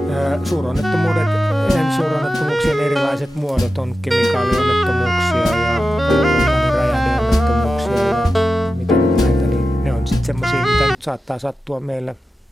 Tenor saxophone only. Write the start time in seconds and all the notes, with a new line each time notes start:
0.83 F#4
1.08 F4
1.27 D#4
1.52 C#4
1.77 C4
2.01 D#4
2.22 F#4
2.49 A#4
2.73 G#4
2.95 C#4
4.11 A#4
4.35 G4
4.58 G#4
4.83 F#4
5.06 F4
5.31 D#4
5.52 F4
5.78 G#3
5.98 C#4
6.24 F4
6.47 D#4
6.70 D4
6.93 C4
7.18 A3
7.40 A#3
7.65 D3
7.86 G3
8.12 A#3
8.35 A3
10.43 F4
10.64 G#4
10.90 F#4